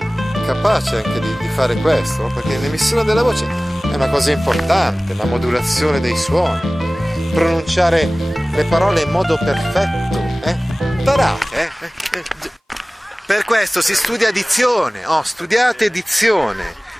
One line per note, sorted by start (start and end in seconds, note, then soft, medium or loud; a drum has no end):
0.01 0.71 A1 medium
0.01 0.06 A4 medium
0.01 high conga soft
0.01 long guiro medium
0.18 0.34 C5 loud
0.18 high conga medium
0.35 0.60 C4 medium
0.35 0.60 E4 medium
0.35 0.61 A4 medium
0.35 0.68 D5 loud
0.35 high conga medium
0.35 short guiro medium
0.54 short guiro medium
0.70 0.99 C2 medium
0.70 0.75 C5 medium
0.70 long guiro medium
0.87 0.92 E5 loud
0.87 high conga soft
1.05 1.34 A1 medium
1.05 1.30 C4 medium
1.05 1.30 E4 medium
1.05 1.30 A4 medium
1.05 1.22 D5 medium
1.05 high conga medium
1.05 short guiro medium
1.22 1.39 C5 medium
1.22 high conga medium
1.22 short guiro medium
1.40 2.10 A1 medium
1.40 1.89 A4 medium
1.40 high conga soft
1.40 long guiro medium
1.75 2.00 C4 medium
1.75 2.00 E4 medium
1.75 2.00 A4 medium
1.75 high conga medium
1.75 short guiro medium
1.93 2.59 C5 medium
1.93 low conga medium
1.93 short guiro medium
2.10 2.38 C2 medium
2.10 long guiro medium
2.28 high conga soft
2.44 2.73 A1 medium
2.44 2.69 C4 medium
2.44 2.70 E4 medium
2.44 2.70 A4 medium
2.44 high conga medium
2.44 low conga medium
2.44 short guiro medium
2.62 high conga medium
2.62 short guiro medium
2.80 3.50 D2 medium
2.80 2.96 A4 medium
2.80 high conga soft
2.80 long guiro medium
2.97 3.30 A4 medium
3.14 3.39 D4 medium
3.14 3.40 F4 medium
3.14 3.40 A4 medium
3.14 high conga medium
3.14 short guiro medium
3.32 3.81 C5 medium
3.32 short guiro medium
3.49 3.78 F2 medium
3.49 long guiro medium
3.66 high conga soft
3.83 4.12 D2 medium
3.83 4.08 D4 medium
3.83 4.09 F4 medium
3.83 4.09 A4 medium
3.83 3.89 D5 medium
3.83 high conga medium
3.83 short guiro medium
4.02 5.20 E5 medium
4.02 short guiro medium
4.19 4.89 E2 medium
4.19 high conga soft
4.19 long guiro medium
4.37 high conga medium
4.53 4.78 E4 medium
4.53 4.78 G4 medium
4.53 4.78 B4 loud
4.53 high conga loud
4.53 short guiro medium
4.72 short guiro medium
4.89 5.17 G2 loud
4.89 long guiro medium
5.06 high conga soft
5.22 5.52 E2 medium
5.22 5.47 E4 medium
5.22 5.48 G4 medium
5.22 5.48 B4 loud
5.22 high conga medium
5.22 low conga medium
5.22 short guiro medium
5.42 short guiro medium
5.59 5.73 A1 medium
5.59 5.75 A4 medium
5.59 high conga soft
5.59 long guiro medium
5.75 6.19 E2 medium
5.75 5.82 E4 medium
5.75 5.82 A4 medium
5.75 6.09 A4 medium
5.75 5.82 C5 medium
5.93 6.18 E4 medium
5.93 6.18 A4 medium
5.93 6.18 C5 medium
5.93 high conga medium
5.93 short guiro medium
6.10 6.47 C5 medium
6.10 short guiro medium
6.28 6.56 E2 medium
6.28 high conga soft
6.28 low conga medium
6.28 long guiro medium
6.46 6.63 E5 loud
6.62 6.91 E2 medium
6.62 6.69 E4 medium
6.62 6.69 A4 medium
6.62 6.69 C5 medium
6.62 6.81 D5 loud
6.62 high conga medium
6.62 short guiro medium
6.80 6.92 E4 medium
6.80 6.92 A4 medium
6.80 7.81 C5 medium
6.80 6.93 C5 medium
6.80 short guiro medium
6.98 7.12 A1 medium
6.98 high conga soft
6.98 low conga medium
6.98 long guiro medium
7.15 7.57 E2 medium
7.15 7.22 E4 medium
7.15 7.22 A4 medium
7.15 7.22 C5 medium
7.32 7.57 E4 medium
7.32 7.57 A4 medium
7.32 7.57 C5 loud
7.32 high conga medium
7.32 short guiro medium
7.49 short guiro medium
7.67 7.95 E2 medium
7.67 high conga soft
7.67 low conga medium
7.67 long guiro medium
8.01 8.30 E2 medium
8.01 8.08 E4 loud
8.01 8.08 A4 medium
8.01 8.08 C5 medium
8.01 high conga medium
8.01 low conga medium
8.01 short guiro medium
8.18 8.31 E4 medium
8.18 8.32 A4 medium
8.18 8.32 C5 medium
8.18 short guiro medium
8.36 8.51 D2 medium
8.36 8.41 A4 medium
8.36 long guiro medium
8.53 8.97 A1 medium
8.53 8.61 F4 medium
8.53 8.70 A4 medium
8.53 8.61 A4 medium
8.53 8.61 D5 medium
8.71 8.97 F4 medium
8.71 8.97 A4 medium
8.71 8.88 C5 loud
8.71 8.97 D5 medium
8.71 high conga medium
8.71 short guiro medium
8.90 9.22 D5 medium
8.90 short guiro medium
9.06 9.35 A1 medium
9.06 high conga soft
9.06 low conga medium
9.06 long guiro medium
9.24 9.51 F5 loud
9.41 9.69 A1 loud
9.41 9.47 F4 medium
9.41 9.48 A4 medium
9.41 9.48 D5 medium
9.41 high conga medium
9.41 short guiro medium
9.54 9.59 G5 loud
9.58 9.71 F4 medium
9.58 9.71 A4 medium
9.58 9.71 D5 medium
9.58 short guiro medium
9.65 9.70 F5 loud
9.76 9.90 E2 loud
9.76 10.77 G5 loud
9.76 high conga soft
9.76 long guiro medium
9.93 10.36 B1 medium
9.93 9.99 E4 medium
9.93 10.00 G4 medium
9.93 10.00 B4 medium
10.10 10.35 E4 medium
10.10 10.35 G4 medium
10.10 10.36 B4 medium
10.10 high conga medium
10.10 short guiro medium
10.29 short guiro medium
10.46 10.74 B1 loud
10.46 high conga loud
10.46 long guiro medium
10.69 low conga medium
10.80 11.09 B1 medium
10.80 10.87 E4 medium
10.80 10.87 G4 medium
10.80 10.87 B4 loud
10.80 low conga medium
10.80 short guiro medium
10.92 low conga medium
10.98 11.10 E4 medium
10.98 11.10 G4 medium
10.98 11.11 B4 medium
10.98 short guiro medium
11.05 low conga medium
11.15 11.32 A1 medium
11.15 11.32 E4 medium
11.15 11.32 A4 medium
11.15 11.32 C5 loud
11.15 11.32 C6 medium
11.15 low conga loud
11.15 long guiro loud